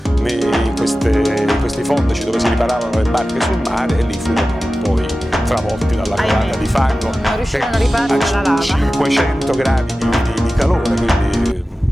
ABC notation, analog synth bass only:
X:1
M:4/4
L:1/16
Q:1/4=125
K:Dbmix
V:1 name="Analog synth bass" clef=bass
z16 | z16 | E,, z E,,, E,,, E,, z E,,, z E,, z E,,, E,,, E,, z E,,, z | E,, z E,,, E,,, E,, z E,,, z E,, z E,,, E,,, z4 |
D,, z D, D, D,, z D, z D,, z D, D, D,, z D, z | B,,, z B,, B,, B,,, z B,, z B,,, z B,, B,, B,,, z B,, z |]